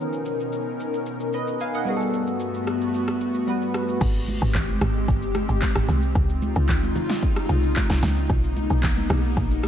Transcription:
Already playing: B2 D#3 B3 C#4 D#4 A#4
0.13 shaker
0.26 shaker
0.40 shaker
0.53 shaker
0.80 shaker
0.94 shaker
1.06 shaker
1.20 shaker
1.33 B4 D#5, shaker
1.47 shaker
1.61 F5 G#5, shaker
1.74 D#5 F#5, shaker
1.85 G2 G3 A3 B3 F#4, shaker
1.90 G#4
1.96 A4
2.01 shaker
2.13 shaker
2.27 shaker
2.40 shaker
2.54 shaker
2.67 cross-stick, shaker
2.81 shaker
2.94 shaker
3.08 cross-stick, shaker
3.21 shaker
3.35 shaker
3.47 G3 B3 F#4 B4, shaker
3.62 shaker
3.74 cross-stick, shaker
3.88 shaker
4.01 G#1 G#3 C4 G4, kick, crash, shaker
4.15 shaker
4.28 high conga, shaker
4.41 G#1, shaker
4.54 kick, clap, low conga, shaker
4.69 high conga, shaker
4.81 G#1, cross-stick, high conga, low conga, shaker
5.08 G1, kick, shaker
5.22 shaker
5.35 cross-stick, high conga, shaker
5.49 G1, shaker
5.62 kick, clap, high conga, shaker
5.75 G#1, cross-stick, shaker
5.88 C2, high conga, low conga, shaker
6.03 shaker
6.15 C#2 C#3 D#4 F4, kick, shaker
6.29 shaker
6.42 high conga, shaker
6.56 C#2, shaker
6.68 kick, clap, low conga, shaker
6.83 high conga, shaker
6.95 high conga, low conga, shaker
7.10 snare
7.23 kick, shaker
7.36 cross-stick, shaker
7.49 C2, high conga, shaker
7.63 shaker
7.76 kick, clap, high conga, shaker
7.90 C2, snare, shaker
8.03 C#2, snare, high conga, low conga, shaker
8.17 shaker
8.29 B1 A#3 B3, kick, shaker
8.44 shaker
8.56 high conga, shaker
8.70 B1, shaker
8.83 kick, clap, low conga, shaker
8.97 high conga, shaker
9.10 B1, cross-stick, high conga, low conga, shaker
9.37 A#1, kick, shaker
9.51 shaker
9.63 cross-stick, high conga, shaker

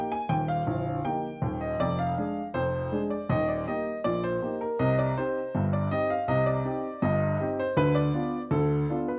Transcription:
Already playing: A#3 D#4 G4 G5
0.12 G#5
0.29 D#1 D#2 G5
0.48 F5
0.67 A#0 A#1
1.05 A#3 D#4 G4 G5
1.42 D#1 D#2
1.61 D#5
1.80 F1 F2 D5
1.99 F5
2.17 G#3 D4 G#4
2.54 F1 F2 C5
2.92 G#3 D4 G#4
3.10 D5
3.29 D#1 D#2 D#5
3.49 D5
3.67 A#3 D#4 G4 D#5
4.04 A#1 A#2 D5
4.24 C5
4.42 A#3 D#4 G4
4.61 A#4
4.79 C2 C3 D#5
4.99 D5
5.17 C4 D#4 G4 C5
5.55 G1 G2
5.73 D5
5.91 C4 D#4 G4 D#5
6.10 F5
6.28 C2 C3 D#5
6.46 D5
6.65 C4 D#4 G4
7.02 G1 G2 D#5
7.40 C4 D#4 G4
7.59 C5
7.77 D2 D3 B4
7.95 D5
8.14 B3 D4 F4
8.51 D2 D3 A4
8.90 B3 D4 F4
9.08 B4

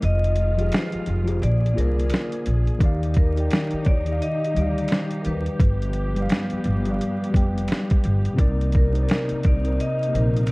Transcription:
0.02 F1 D#3 G#3 F4 D#5, closed hi-hat
0.24 closed hi-hat
0.36 closed hi-hat
0.56 F3 F4 G4, closed hi-hat
0.61 G#4 D#5
0.68 B4, closed hi-hat
0.72 C5, finger snap, snare
0.92 muted upright bass stroke, closed hi-hat
1.06 F1, closed hi-hat
1.24 F3 F4 G4, closed hi-hat
1.29 G#4 C5
1.41 A#1 D3 A#3 G#4 D5, closed hi-hat
1.66 closed hi-hat
1.74 C2 A#3 F4 G#4 A#4
1.78 C5 D5, closed hi-hat
1.99 closed hi-hat
2.09 finger snap, closed hi-hat
2.14 snare
2.32 closed hi-hat
2.46 A#1, closed hi-hat
2.67 closed hi-hat
2.79 D#2 D#3 D#4 G4, kick, closed hi-hat
2.84 D5 F5
3.03 closed hi-hat
3.14 A#4, kick, closed hi-hat
3.34 D#3 D#4 G4, closed hi-hat
3.39 D5 G5
3.51 finger snap, snare, closed hi-hat
3.71 muted upright bass stroke, closed hi-hat
3.82 C#5, kick, closed hi-hat
3.87 D#2 D5
4.05 D#3 D#4 G4, closed hi-hat
4.11 D5 F5
4.22 D#5, closed hi-hat
4.44 closed hi-hat
4.54 D2 G3 D#4 G4 D5, closed hi-hat
4.59 D5 F5
4.78 closed hi-hat
4.88 C5, finger snap, closed hi-hat
4.92 snare
5.11 closed hi-hat
5.21 A#4, closed hi-hat
5.26 D#2 B4
5.46 closed hi-hat
5.60 G1 F3 B3, kick, closed hi-hat
5.82 closed hi-hat
5.93 closed hi-hat
6.15 G3 G4 B4, closed hi-hat
6.20 D5 F5
6.29 finger snap, snare, closed hi-hat
6.50 muted upright bass stroke, closed hi-hat
6.64 G1, closed hi-hat
6.85 G3 G4 B4, closed hi-hat
6.90 D5 F5
7.01 closed hi-hat
7.24 closed hi-hat
7.30 G3 G4 B4
7.34 F1 D5 G5, kick, closed hi-hat
7.58 closed hi-hat
7.68 finger snap, closed hi-hat
7.72 snare
7.90 kick, closed hi-hat
8.04 G1, closed hi-hat
8.25 closed hi-hat
8.34 C3 C4 D#4
8.39 C2 C3 A#3 D#4 A#4 D5, kick, closed hi-hat
8.61 closed hi-hat
8.72 kick, closed hi-hat
8.77 A#4
8.90 C3 C4 D#4
8.95 A#4 C5, closed hi-hat
9.03 D5
9.09 finger snap, snare, closed hi-hat
9.29 muted upright bass stroke, closed hi-hat
9.43 C2 D5, kick, closed hi-hat
9.61 C3 C4 D#4, closed hi-hat
9.66 A#4 C5
9.80 D#5, closed hi-hat
10.03 closed hi-hat
10.09 C3 C4 D#4
10.14 A#1 A#4 C5, closed hi-hat
10.37 closed hi-hat
10.47 finger snap, closed hi-hat

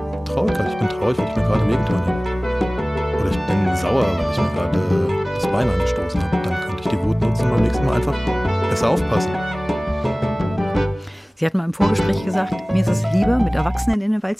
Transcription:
Already playing: D2 D3 G3 D4 G4 G5
0.13 high conga, high timbale
0.29 B3 B4 D5, high conga
0.47 D2 B4 D5 G5, high conga, low timbale
0.65 F#3 F#4 F#5, low timbale
0.82 F#3 F#4 A4 D5 F#5, high conga, low agogo
1.01 D5, high conga, low agogo
1.18 A3 A4 D5 E5, high conga, low agogo
1.35 A1 F#4 A4 D5, high conga
1.53 A3 A4 D5, high conga, low conga, low agogo
1.71 A3 D4 F#4 A4 B4 D5, high conga, low conga, low agogo
1.90 B1, high conga, low timbale
2.07 F#3 F#4 F#5, high conga
2.25 D4 F#4 A4, high conga, low agogo
2.43 A3 D4 F#4 A4 B4, high conga
2.61 F#3 F#4 F#5, high conga, low agogo
2.77 D2 A3 D4 F#4 A4 B4, low agogo
2.95 A3 A4 B4, high conga, low agogo
3.13 A3 A4 B4, high conga
3.31 D2 D5 F#5 A5, high conga, low agogo
3.48 F#3 F#4 F#5, high conga, low agogo
3.66 F#3 F#4 A4 D5 F#5, high conga, low agogo
3.84 D5, high conga, low agogo
4.01 A3 A4 D5 E5, high conga, low agogo
4.18 D2 F#4 A4 D5, high conga
4.37 A3 A4 D5, high conga, low conga, low agogo
4.54 A3 D4 F#4 A4 B4 D5, high conga, low agogo
4.73 G1, high conga, low timbale
4.91 G3 G4 G5, high conga
5.08 D4 A4, high conga, low agogo
5.25 B3 D4 B4 D5, high conga
5.43 G3 G4 G5, high conga, low agogo
5.61 B1 B3 D4 A4 B4 D5, high conga, low agogo
5.79 B3 B4 D5, high conga, low agogo
5.97 C#2 B3 B4 D5, high conga
6.14 D2 B4 D5 G5, high conga, low agogo
6.32 F#3 F#4 F#5, high conga, low agogo
6.50 F#3 F#4 A4 D5 F#5, high conga, low agogo
6.68 D5, high conga, low agogo
6.86 A3 A4 D5 E5, high conga, low agogo
7.03 A1, high conga
7.21 A3 A4 D5, high conga, low conga, low agogo
7.39 A3 D4 F#4 A4 B4 D5, high conga, low agogo
7.57 B1, high conga, low timbale
7.74 F#3 F#4 F#5, high conga
7.92 D4 F#4 A4, high conga, low agogo
8.10 A3 D4 F#4 A4 B4, high conga
8.27 F#3 F#4 F#5, high conga, low agogo
8.44 F#2 A3 D4 F#4 A4 B4, high conga, low agogo
8.62 A3 A4 B4, high conga, low agogo
8.80 E2 A3 A4 B4, high conga
8.97 D2 D5 F#5 A5, high conga, low agogo
9.15 F#3 F#4 F#5, high conga, low agogo
9.33 F#3 F#4 A4 D5 F#5, high conga, low agogo
9.50 F#4 A4 D5, high conga, low agogo
9.69 A3 A4 D5, high conga, low agogo
9.87 D2, high conga
10.04 A3 A4 D5 E5, high conga, low conga, low agogo
10.22 A3 A4 D5, high conga, low conga, low agogo
10.40 G1, high conga, low timbale
10.57 G3 G4 A4 B4 D5 G5, high conga
10.75 G1 G4 A4 B4, high conga, high timbale
11.80 G1 G4 A4 B4, high conga, high timbale
11.98 G1 G4 A4 B4, high conga, high timbale
12.15 F#3 A3 D4, high conga, low agogo
12.34 F#5, high conga, low agogo
12.51 E5, high conga, low agogo
12.69 A1 C#5, high conga
12.86 D5, high conga, low conga, low agogo
13.04 E5, high conga, low agogo
13.22 B1 F#5, high conga, low timbale
13.39 G5, high conga
13.57 F#5, high conga, low agogo
13.75 G5, high conga

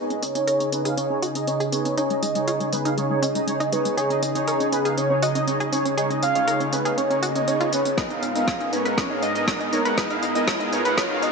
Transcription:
Already playing: C#3 C#4 D#4 G#4 B4, riser
0.10 C#4 D#4 G#4 D#5, closed hi-hat
0.23 C#4 C#5, open hi-hat
0.35 C#4 D#4 G#4 C#5, closed hi-hat
0.47 D#4 G#4 A#4 C#5, closed hi-hat
0.60 C#4, closed hi-hat
0.72 C#4 D#4 G#4 B4, open hi-hat
0.85 D#4 G#4 F5, closed hi-hat
0.98 C#4 D#4 G#4 C#5, closed hi-hat
1.10 C#4 D#4 G#4 C#5
1.22 F#4 D#5, open hi-hat
1.35 C#4 D#4 G#4 D#5, closed hi-hat
1.47 C#4 D#4 G#4 C#5, closed hi-hat
1.60 G#4, closed hi-hat
1.72 C#4 D#4 G#4 B4 C#5, open hi-hat
1.85 C#4, closed hi-hat
1.97 D#4 G#4 C#5, closed hi-hat
2.10 G#3 D#4 G#4 D#5, closed hi-hat
2.23 G#3 D#5, open hi-hat
2.35 G#3 D#4 G#4 C#5, closed hi-hat
2.48 D#4 F4 G#4 C#5, closed hi-hat
2.60 G#3, closed hi-hat
2.73 G#3 D#4 G#4 B4, open hi-hat
2.85 D#4 G#4 F5, closed hi-hat
2.97 G#3 D#4 G#4 C#5, closed hi-hat
3.10 G#3 D#4 G#4 C#5
3.22 C#4 D#5, open hi-hat
3.35 G#3 D#4 G#4 D#5, closed hi-hat
3.47 G#3 D#4 G#4 C#5, closed hi-hat
3.60 D#4, closed hi-hat
3.72 G#3 D#4 G#4 B4 C#5, open hi-hat
3.85 G#3, closed hi-hat
3.97 D#4 G#4 C#5, closed hi-hat
4.10 C#4 D#4 G#4 D#5, closed hi-hat
4.23 C#4 D#5, open hi-hat
4.35 C#4 D#4 G#4 C#5, closed hi-hat
4.48 D#4 G#4 A#4 C#5, closed hi-hat
4.60 C#4, closed hi-hat
4.72 C#4 D#4 G#4 B4, open hi-hat
4.85 D#4 G#4 F5, closed hi-hat
4.97 C#4 D#4 G#4 C#5, closed hi-hat
5.10 C#4 D#4 G#4 C#5
5.22 F#4 D#5, open hi-hat
5.35 C#4 D#4 G#4 D#5, closed hi-hat
5.48 C#4 D#4 G#4 C#5, closed hi-hat
5.60 G#4, closed hi-hat
5.72 C#4 D#4 G#4 C#5, open hi-hat
5.85 C#4, closed hi-hat
5.97 D#4 G#4 C#5 D#5, closed hi-hat
6.10 C#4 D#4 G#4 D#5, closed hi-hat
6.23 C#4 F5, open hi-hat
6.35 C#4 D#4 G#4 C#5, closed hi-hat
6.47 D#4 G#4 A#4 C#5, closed hi-hat
6.60 C#4, closed hi-hat
6.72 C#4 D#4 G#4 B4, open hi-hat
6.85 D#4 G#4 F5, closed hi-hat
6.97 C#4 D#4 G#4 C#5, closed hi-hat
7.10 C#4 D#4 G#4 C#5, closed hi-hat
7.23 F#4 D#5, open hi-hat
7.35 C#4 D#4 G#4 C#5, closed hi-hat
7.47 C#4 D#4 G#4 C#5, closed hi-hat
7.60 D#4 F4 G#4 C#5, closed hi-hat
7.72 C#4 D#4 G#4 B4 C#5, open hi-hat
7.85 C#4, closed hi-hat
7.97 G#2 G#3 B3 D#4 G#4 A#4 B4 D#5, kick, snare, closed hi-hat
8.10 B3 D#4 G#4 A#4 F5, closed hi-hat
8.23 D#4 F5, open hi-hat
8.35 B3 D#4 G#4 A#4 D#5, closed hi-hat
8.48 B3 D#4 G#4 A#4 C#5 D#5, kick, snare, closed hi-hat
8.60 D#4, closed hi-hat
8.73 B3 D#4 G#4 A#4 B4 C#5, open hi-hat
8.85 B3 D#4 G#4 A#4 B4 F#5, closed hi-hat
8.97 B3 D#4 G#4 A#4 B4 C#5 D#5, kick, snare, closed hi-hat
9.10 B3 D#4 G#4 A#4 F5
9.23 D#4 D#5, open hi-hat
9.35 B3 D#4 G#4 A#4 D#5, closed hi-hat
9.48 B3 D#4 G#4 A#4 C#5 D#5, kick, snare, closed hi-hat
9.60 D#4, closed hi-hat
9.73 B3 D#4 G#4 A#4 C#5, open hi-hat
9.85 B3 D#4 G#4 A#4 B4 F#5, closed hi-hat
9.97 B3 D#4 G#4 A#4 B4 D#5, kick, snare, closed hi-hat
10.10 B3 D#4 G#4 A#4 F5, closed hi-hat
10.23 D#4 D#5, open hi-hat
10.35 B3 D#4 G#4 A#4 D#5, closed hi-hat
10.47 B3 D#4 G#4 A#4 C#5 D#5, kick, snare, closed hi-hat
10.60 D#4, closed hi-hat
10.72 B3 D#4 G#4 A#4 B4 C#5, open hi-hat
10.85 B3 D#4 G#4 A#4 B4 F#5, closed hi-hat
10.98 B3 D#4 G#4 A#4 B4 C#5 D#5, kick, snare, closed hi-hat
11.10 B3 D#4 G#4 A#4 F5
11.22 D#4 D#5, open hi-hat

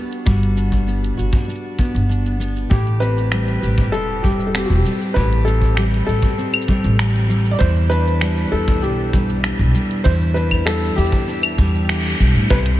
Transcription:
Already playing: G3 B3 D4 F#4
0.12 shaker
0.26 G1 G3 F#4, kick, shaker
0.43 shaker
0.56 D4, shaker
0.72 kick, shaker
0.87 B3, shaker
1.04 shaker
1.17 G1 F#4, shaker
1.33 kick, shaker
1.45 D4, shaker
1.50 shaker
1.55 shaker
1.79 B3, kick, shaker
1.94 G1, shaker
2.09 D4, shaker
2.26 shaker
2.40 B3, shaker
2.57 shaker
2.70 A1 A2 G4, kick, shaker
2.87 shaker
3.00 C4 B4, shaker
3.17 shaker
3.32 G3, finger snap, shaker
3.48 shaker
3.62 A1 G4, shaker
3.78 kick, shaker
3.92 E1 C4 A4, shaker
4.23 G3 G4, kick, shaker
4.40 shaker
4.47 A4
4.54 C4 G4, finger snap, shaker
4.66 F#4
4.70 E1, shaker
4.75 G4
4.85 G3, shaker
5.01 shaker
5.14 A1 A2 G4 B4, kick, shaker
5.32 shaker
5.45 C4 A4, shaker
5.62 kick, shaker
5.75 G3 G4, finger snap, shaker
5.94 shaker
6.06 A1 G4 A4, shaker
6.23 kick, shaker
6.38 C4, shaker
6.54 claves
6.62 shaker
6.68 G3, kick
6.84 A1, shaker
6.99 C4, finger snap, shaker
7.15 shaker
7.29 G3, shaker
7.46 shaker
7.51 D5
7.56 C5, shaker
7.60 E2 E4, kick, shaker
7.76 shaker
7.90 D4 B4, shaker
8.07 shaker
8.21 G3, finger snap, shaker
8.38 shaker
8.52 E2 E4 A4
8.68 kick, shaker
8.82 B1 D4 G4, shaker
9.13 G3, kick, shaker
9.30 shaker
9.44 D4, finger snap, shaker
9.59 B1, shaker
9.74 G3, shaker
9.90 shaker
10.04 E2 E4 C5, kick, shaker
10.21 shaker
10.34 D4 B4, shaker
10.51 kick, claves, shaker
10.66 G3 A4, finger snap, shaker
10.83 shaker
10.96 E2 E4 G4, shaker
11.06 shaker
11.12 kick
11.28 D4, shaker
11.43 claves, shaker
11.58 E2 G3, kick, shaker
11.75 shaker
11.89 D4, finger snap, shaker
12.06 shaker
12.20 B1 G3, kick, shaker
12.36 A2, shaker
12.50 C2 C3 B4, kick, shaker
12.66 closed hi-hat

